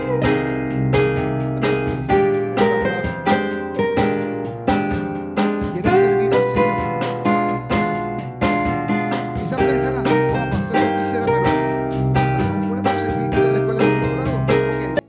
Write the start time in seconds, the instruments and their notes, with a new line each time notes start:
Already playing: nylon-string guitar C3 A#3 D#4 G#4 C5
0.00 upright bass C2, closed hi-hat
0.21 upright bass C2, nylon-string guitar C3 A#3 D#4 G#4 D#5, kick, cross-stick, closed hi-hat
0.47 closed hi-hat
0.70 upright bass C2, closed hi-hat
0.93 nylon-string guitar A#3 D#4 G#4, kick, cross-stick, closed hi-hat
1.16 upright bass C2, nylon-string guitar C3, kick, closed hi-hat
1.40 closed hi-hat
1.61 nylon-string guitar A#3 D#4 G#4, cross-stick, closed hi-hat
1.87 upright bass C2, kick, closed hi-hat
2.08 upright bass A#1, nylon-string guitar A#2 G#3 D4 G4, kick, closed hi-hat
2.34 closed hi-hat
2.57 upright bass A#1, nylon-string guitar G#3 D4 G4 A#4, cross-stick, closed hi-hat
2.81 kick, closed hi-hat
2.85 nylon-string guitar C5
3.03 nylon-string guitar F2, upright bass F2, kick, closed hi-hat
3.25 nylon-string guitar G#3 D4 G4, cross-stick, closed hi-hat
3.31 nylon-string guitar C5
3.50 closed hi-hat
3.74 upright bass A#1, closed hi-hat
3.79 nylon-string guitar A#4
3.96 upright bass A#1, nylon-string guitar A#2 G#3 D4 G4, kick, cross-stick, closed hi-hat
4.21 closed hi-hat
4.44 upright bass A#1, closed hi-hat
4.67 nylon-string guitar G#3 D4 G4, kick, cross-stick, closed hi-hat
4.90 nylon-string guitar F2, upright bass F2, kick, closed hi-hat
5.15 closed hi-hat
5.37 nylon-string guitar G#3 D4 G4, cross-stick, closed hi-hat
5.61 upright bass A#1, kick, closed hi-hat
5.84 upright bass B1, nylon-string guitar B2 G#3 D4 F4 G4, kick, closed hi-hat
6.08 closed hi-hat
6.31 upright bass B1, nylon-string guitar B4, cross-stick, closed hi-hat
6.54 nylon-string guitar G#3 D4 F4 B4, kick, closed hi-hat
6.78 upright bass D2, nylon-string guitar B2, kick, closed hi-hat
7.01 cross-stick, closed hi-hat
7.25 nylon-string guitar G#3 D4 F4, closed hi-hat
7.48 upright bass B1, closed hi-hat
7.69 upright bass B1, nylon-string guitar B2 G#3 D4 F4, kick, cross-stick, closed hi-hat
7.94 closed hi-hat
8.18 upright bass B1, closed hi-hat
8.41 nylon-string guitar G#3 D4 F4, kick, cross-stick, closed hi-hat
8.65 upright bass D2, nylon-string guitar B2, kick, closed hi-hat
8.88 nylon-string guitar G#3 D4 F4, closed hi-hat
9.11 cross-stick, closed hi-hat
9.35 upright bass B1, kick, closed hi-hat
9.57 upright bass C2, nylon-string guitar C3 A#3 D#4 G4, kick, closed hi-hat, shaker
9.81 closed hi-hat, shaker
10.04 upright bass C2, nylon-string guitar A#3 D#4 G4, cross-stick, closed hi-hat, shaker
10.10 nylon-string guitar A#4
10.28 kick, closed hi-hat, shaker
10.34 nylon-string guitar C5
10.51 nylon-string guitar G2, upright bass G2, kick, closed hi-hat, shaker
10.74 nylon-string guitar A#3 D#4 G4, cross-stick, closed hi-hat, shaker
10.81 nylon-string guitar C5
10.98 closed hi-hat, shaker
11.22 upright bass C2, closed hi-hat, shaker
11.27 nylon-string guitar A#4
11.44 upright bass C2, nylon-string guitar C3 A#3 D#4 G4, kick, cross-stick, closed hi-hat, shaker
11.68 closed hi-hat, shaker
11.91 upright bass C2, closed hi-hat, shaker
12.14 nylon-string guitar A#3 D#4 G4, kick, cross-stick, closed hi-hat, shaker
12.38 nylon-string guitar G2, upright bass G2, kick, closed hi-hat, shaker
12.61 closed hi-hat, shaker
12.84 nylon-string guitar A#3 D#4 G4, cross-stick, closed hi-hat, shaker
13.09 upright bass C2, kick, closed hi-hat, shaker
13.32 upright bass C2, nylon-string guitar C3 A#3 D#4, kick, closed hi-hat, shaker
13.37 nylon-string guitar G4
13.55 closed hi-hat, shaker
13.77 upright bass C2, nylon-string guitar A#3 D#4 G#4, cross-stick, closed hi-hat, shaker
13.82 nylon-string guitar A#4
14.02 nylon-string guitar C5, kick, closed hi-hat, shaker
14.25 upright bass C2, nylon-string guitar C3, kick, closed hi-hat, shaker
14.48 nylon-string guitar A#3 D#4 G#4 A#4, cross-stick, closed hi-hat, shaker
14.71 closed hi-hat, shaker
14.95 upright bass C2, closed hi-hat, shaker